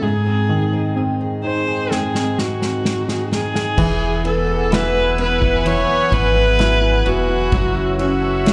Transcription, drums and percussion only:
1.91 snare
2.15 snare
2.38 snare
2.62 snare
2.85 snare
3.09 snare
3.32 snare
3.55 snare
3.78 kick, crash
4.25 ride
4.72 snare, ride
5.18 ride
5.42 kick
5.66 ride
6.12 kick, ride
6.59 snare, ride
7.06 ride
7.52 kick, ride
7.99 ride
8.46 snare, ride

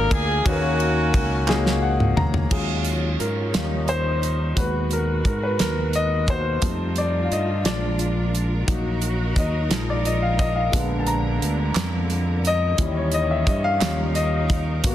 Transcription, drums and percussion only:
0.11 kick, ride
0.46 kick, ride
0.80 ride
1.14 kick, ride
1.48 snare, clap
1.66 snare
2.00 mid tom
2.17 floor tom
2.34 floor tom
2.51 kick, crash
2.84 closed hi-hat
3.20 closed hi-hat
3.54 snare, closed hi-hat
3.88 closed hi-hat
4.23 closed hi-hat
4.57 kick, closed hi-hat
4.91 closed hi-hat
5.25 kick, closed hi-hat
5.59 snare, closed hi-hat
5.93 closed hi-hat
6.28 kick, closed hi-hat
6.62 kick, closed hi-hat
6.96 closed hi-hat
7.32 closed hi-hat
7.65 snare, closed hi-hat
7.99 closed hi-hat
8.35 closed hi-hat
8.68 kick, closed hi-hat
9.02 closed hi-hat
9.36 kick, closed hi-hat
9.71 snare, closed hi-hat
10.05 closed hi-hat
10.39 kick, closed hi-hat
10.73 kick, closed hi-hat
11.07 closed hi-hat
11.42 closed hi-hat
11.75 snare, clap, closed hi-hat
12.10 closed hi-hat
12.45 closed hi-hat
12.78 kick, closed hi-hat
13.12 closed hi-hat
13.47 kick, closed hi-hat
13.81 snare, clap, closed hi-hat
14.15 closed hi-hat
14.50 kick, closed hi-hat
14.84 kick, closed hi-hat

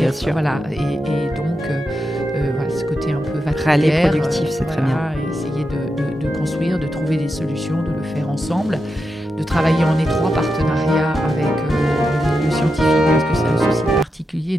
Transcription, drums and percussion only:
0.22 concert bass drum, snare
0.76 concert bass drum
1.04 snare
1.31 concert bass drum
1.58 snare
1.86 concert bass drum
2.14 snare
2.41 concert bass drum
2.69 snare
2.96 concert bass drum
3.23 snare
3.51 concert bass drum
3.78 snare
4.05 concert bass drum
4.33 snare
4.60 concert bass drum
4.87 snare
5.14 concert bass drum
5.42 snare
5.69 concert bass drum
5.96 snare
6.24 concert bass drum
6.51 snare
6.78 concert bass drum
7.05 snare
7.32 concert bass drum
7.60 snare
7.87 concert bass drum
8.14 snare
8.41 concert bass drum, snare
8.96 concert bass drum, snare
9.51 concert bass drum, snare, crash
10.05 concert bass drum, snare
10.60 concert bass drum
10.87 snare
11.14 concert bass drum, snare
11.28 snare
11.42 snare
11.69 concert bass drum, snare
12.24 concert bass drum, snare
12.78 concert bass drum
13.06 snare
13.33 concert bass drum, snare
13.47 snare
13.60 snare
13.88 concert bass drum, snare, crash

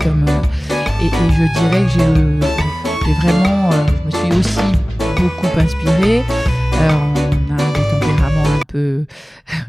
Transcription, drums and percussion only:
0.01 cross-stick, cabasa
0.27 closed hi-hat, cabasa
0.43 kick, cabasa
0.70 closed hi-hat, cabasa
0.86 cross-stick, cabasa
1.13 cross-stick, closed hi-hat, cabasa
1.29 kick, cabasa
1.56 closed hi-hat, cabasa
1.73 cross-stick, cabasa
1.99 closed hi-hat, cabasa
2.15 kick, cabasa
2.41 closed hi-hat, cabasa
2.58 cross-stick, cabasa
2.85 closed hi-hat, cabasa
3.01 kick, cabasa
3.28 closed hi-hat, cabasa
3.45 cross-stick, cabasa
3.71 closed hi-hat, cabasa
3.88 kick, cabasa
4.14 closed hi-hat, cabasa
4.31 snare, cabasa
4.45 snare
4.58 snare, cabasa
4.74 kick, cabasa
5.00 closed hi-hat, cabasa
5.17 cross-stick, cabasa
5.43 closed hi-hat, cabasa
5.60 kick, cabasa
5.86 closed hi-hat, cabasa
6.02 cross-stick, cabasa
6.28 closed hi-hat, cabasa
6.45 kick, cabasa
6.72 closed hi-hat, cabasa
6.89 cross-stick, cabasa
7.16 closed hi-hat, cabasa
7.32 kick, cabasa
7.58 closed hi-hat, cabasa
7.75 cross-stick, cabasa
8.01 cross-stick, closed hi-hat, cabasa
8.09 cross-stick
8.18 kick, cabasa
8.44 closed hi-hat, cabasa

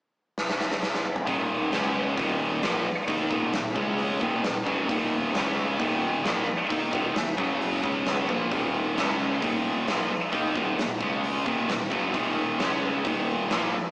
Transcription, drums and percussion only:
0.38 snare
0.50 snare
0.61 snare
0.72 snare
0.83 snare
0.95 snare
1.05 mid tom
1.16 mid tom
1.27 kick, open hi-hat
1.72 snare, open hi-hat
2.18 kick, open hi-hat
2.62 snare, open hi-hat
3.08 kick, open hi-hat
3.31 kick
3.53 snare, open hi-hat
3.76 kick
3.98 open hi-hat
4.21 kick
4.44 snare, open hi-hat
4.67 kick
4.89 kick, open hi-hat
5.34 snare, open hi-hat
5.79 kick, open hi-hat
6.25 snare, open hi-hat
6.70 kick, open hi-hat
6.93 kick
7.15 snare, open hi-hat
7.38 kick
7.61 open hi-hat
7.84 kick
8.06 snare, open hi-hat
8.29 kick
8.52 kick, open hi-hat
8.97 snare, open hi-hat
9.42 kick, open hi-hat
9.88 snare, open hi-hat
10.32 kick, open hi-hat
10.55 kick
10.78 snare, open hi-hat
11.01 kick
11.24 open hi-hat
11.46 kick
11.69 snare, open hi-hat
11.92 kick
12.14 kick, open hi-hat
12.59 snare, open hi-hat
13.05 kick, open hi-hat
13.50 snare, open hi-hat

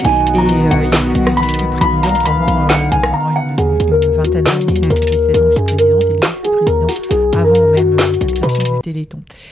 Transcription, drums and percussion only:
0.05 closed hi-hat
0.27 closed hi-hat
0.49 closed hi-hat
0.71 closed hi-hat
0.93 snare, clap, closed hi-hat
1.15 closed hi-hat
1.27 cross-stick
1.37 closed hi-hat
1.43 closed hi-hat
1.49 closed hi-hat
1.54 closed hi-hat
1.59 closed hi-hat
1.81 closed hi-hat
2.03 closed hi-hat, open hi-hat
2.09 closed hi-hat
2.15 closed hi-hat
2.20 closed hi-hat
2.26 closed hi-hat
2.48 closed hi-hat
2.70 snare, clap, closed hi-hat
2.92 closed hi-hat
3.03 cross-stick
3.58 closed hi-hat
3.80 closed hi-hat
4.02 closed hi-hat
4.24 closed hi-hat
4.46 snare, clap, closed hi-hat
4.53 closed hi-hat
4.61 closed hi-hat
4.68 closed hi-hat
4.75 closed hi-hat
4.83 closed hi-hat
4.90 closed hi-hat
4.96 closed hi-hat
5.02 closed hi-hat
5.07 closed hi-hat
5.12 closed hi-hat
5.34 closed hi-hat
5.56 closed hi-hat
5.68 closed hi-hat
5.78 closed hi-hat
6.01 closed hi-hat
6.22 snare, clap, closed hi-hat
6.45 closed hi-hat
6.67 closed hi-hat
6.89 closed hi-hat, open hi-hat
6.96 closed hi-hat
7.03 closed hi-hat
7.11 closed hi-hat
7.33 closed hi-hat
7.55 closed hi-hat
7.77 closed hi-hat
7.99 snare, clap, closed hi-hat
8.06 closed hi-hat
8.14 closed hi-hat
8.21 closed hi-hat
8.28 closed hi-hat
8.36 closed hi-hat
8.43 closed hi-hat
8.49 closed hi-hat
8.55 closed hi-hat
8.60 closed hi-hat
8.65 closed hi-hat

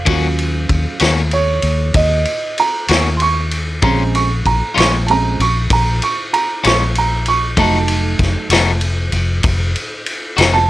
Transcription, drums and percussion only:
0.06 kick, ride
0.39 ride
0.69 kick, ride
1.00 snare, ride
1.31 ride
1.62 ride
1.94 kick, ride
2.25 ride
2.58 ride
2.88 snare, ride
3.20 ride
3.51 ride
3.82 kick, ride
4.15 ride
4.46 kick, ride
4.77 snare, ride
5.08 ride
5.40 ride
5.70 kick, ride
6.02 ride
6.34 ride
6.64 snare, ride
6.95 ride
7.26 ride
7.57 kick, ride
7.88 ride
8.19 kick, snare, ride
8.50 snare, ride
8.81 ride
9.12 ride
9.43 kick, ride
9.76 ride
10.06 ride
10.38 snare, ride

